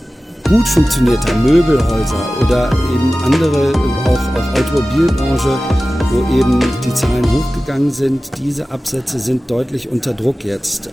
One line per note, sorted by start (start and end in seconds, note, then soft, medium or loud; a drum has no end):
0.45 0.68 F1 loud
0.45 6.99 C3 medium
0.45 3.71 F3 medium
0.45 3.71 G#3 medium
0.45 3.71 D#4 medium
0.45 1.03 A#5 loud
0.45 0.86 F6 medium
0.45 kick loud
0.45 closed hi-hat medium
0.66 0.76 G#1 loud
0.66 1.71 G#6 medium
0.77 1.76 F1 loud
0.77 kick loud
0.86 1.27 F6 medium
0.86 closed hi-hat medium
1.07 1.27 G#5 medium
1.07 1.48 D#6 medium
1.07 cross-stick medium
1.28 1.86 F5 medium
1.28 1.68 F6 medium
1.28 snare loud
1.28 clap medium
1.28 closed hi-hat medium
1.48 1.89 D#6 medium
1.48 closed hi-hat medium
1.69 2.51 F6 medium
1.80 2.11 F1 loud
1.80 kick medium
1.80 closed hi-hat medium
1.89 2.09 G5 medium
1.89 2.41 D#6 medium
1.89 closed hi-hat medium
2.10 2.20 F2 loud
2.10 2.68 G#5 loud
2.10 2.71 C6 loud
2.10 closed hi-hat medium
2.41 2.70 F1 loud
2.41 3.12 D#6 medium
2.41 kick loud
2.51 3.61 F6 medium
2.51 closed hi-hat medium
2.71 3.70 F2 loud
2.71 2.91 C6 medium
2.71 3.33 C6 medium
2.71 kick loud
2.71 cross-stick medium
2.92 3.50 A#5 loud
3.13 4.30 D#6 medium
3.13 closed hi-hat medium
3.19 closed hi-hat medium
3.26 closed hi-hat medium
3.33 3.74 C6 medium
3.33 snare loud
3.33 clap loud
3.44 closed hi-hat medium
3.54 3.73 G#5 medium
3.54 closed hi-hat medium
3.74 3.96 C2 loud
3.74 7.00 G3 medium
3.74 7.00 A#3 medium
3.74 7.00 D#4 medium
3.74 4.32 G5 loud
3.74 5.05 C6 medium
3.74 kick loud
3.74 closed hi-hat medium
3.95 4.05 C3 loud
3.95 5.00 G6 medium
4.06 4.58 C2 loud
4.06 kick loud
4.15 4.56 F6 medium
4.15 closed hi-hat medium
4.36 4.55 F5 medium
4.36 4.76 D#6 medium
4.36 cross-stick medium
4.56 5.06 C#2 loud
4.56 5.14 D#5 medium
4.56 4.97 F6 medium
4.56 snare loud
4.56 clap loud
4.56 closed hi-hat medium
4.76 5.18 D#6 medium
4.76 closed hi-hat medium
4.97 5.79 F6 medium
5.08 5.48 C2 loud
5.08 kick medium
5.08 closed hi-hat medium
5.18 5.38 F5 medium
5.18 5.69 D#6 medium
5.18 closed hi-hat medium
5.38 5.96 G5 loud
5.38 5.68 C6 medium
5.38 closed hi-hat medium
5.70 5.92 C2 loud
5.70 5.79 D#6 medium
5.70 kick loud
5.80 5.98 F6 medium
5.80 closed hi-hat medium
5.91 6.00 D#2 loud
6.00 6.74 C2 loud
6.00 6.20 A#5 medium
6.00 6.39 C6 medium
6.00 kick loud
6.00 cross-stick medium
6.21 6.59 G5 medium
6.41 6.60 D#6 medium
6.41 closed hi-hat medium
6.52 closed hi-hat soft
6.61 6.81 F5 loud
6.61 6.80 C6 medium
6.61 snare loud
6.61 clap loud
6.73 7.02 C3 loud
6.73 closed hi-hat medium
6.83 7.02 D#5 medium
6.83 closed hi-hat medium
7.03 7.15 F1 loud
7.03 7.22 C3 medium
7.03 7.22 F3 medium
7.03 7.22 G#3 medium
7.03 7.22 D#4 medium
7.03 7.15 F5 medium
7.03 7.15 C6 medium
7.03 kick loud
7.03 snare medium
7.23 7.62 F1 loud
7.23 7.43 F5 medium
7.23 7.43 C6 medium
7.23 kick loud
7.23 crash medium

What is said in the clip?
gut funktioniert haben, Möbelhäuser oder eben andere, äh, auch, auch Automobilbranche, wo eben die Zahlen hochgegangen sind. Diese Absätze sind deutlich unter Druck jetzt.